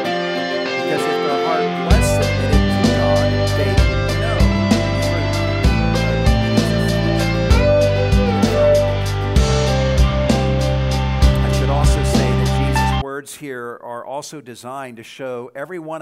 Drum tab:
CC |------|------|------|------|
HH |------|xxxxxx|xxxxxx|xxxxxx|
SD |------|---o--|---o--|---o--|
BD |------|o-o---|o-o---|o-o---|

CC |------|x-----|------|
HH |xxxxxx|-xxxxx|xxxxxx|
SD |---o--|---o--|---o--|
BD |o-o---|o-o---|o-o---|